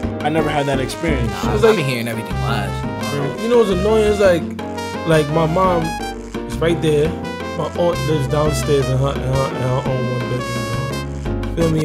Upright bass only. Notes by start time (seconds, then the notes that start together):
0.03 G2
0.38 G1
0.73 G1
1.08 C2
1.43 C2
2.31 C2
2.83 G#1
3.71 C#2
4.07 E2
4.24 F#2
5.12 C#2
5.64 G1
6.52 C2
7.05 F2
7.93 C2
8.46 C2
9.33 F2
9.68 C2
9.85 A#1
10.73 C#2
11.26 G1
11.60 G1
11.78 G1